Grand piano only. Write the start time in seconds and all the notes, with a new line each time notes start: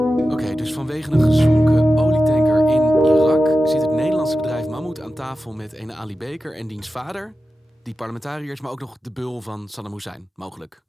Already playing: D#2 D#3 G#4 D#5
0.18 D#4
1.13 D#2 A#2
2.94 G4 A#4
2.99 D#5